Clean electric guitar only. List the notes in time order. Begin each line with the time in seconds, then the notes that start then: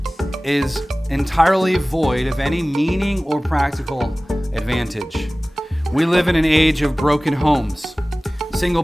0.06 C5
0.34 D5
0.62 C5
0.77 A4
0.90 D5
1.47 C5
1.75 A4
2.32 D5
2.47 C5
2.75 A#4
2.88 A#4
3.32 A4
3.60 G4
3.88 A#4
4.02 A#4
4.58 D5
4.73 C5
5.01 A#4
5.15 A#4
5.58 A4
5.86 G4
6.14 A#4
6.28 A#4
6.84 D5
6.99 C5
7.28 A4
7.41 A4
7.84 F#4
8.12 F#4
8.41 A4
8.54 A4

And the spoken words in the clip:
is entirely void of any meaning or practical advantage. We live in an age of broken homes, single